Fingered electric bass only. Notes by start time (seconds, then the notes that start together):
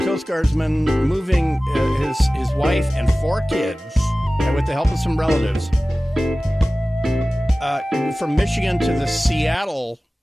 0.45 A1
0.89 G1
1.33 C2
1.78 G1
2.21 C2
2.65 C2
3.09 G1
3.97 A1
4.23 G1
4.41 C2
4.85 A#1
5.30 C2
5.73 F1
6.45 G1
6.62 A1
7.07 A#1
8.38 A1
9.26 A#1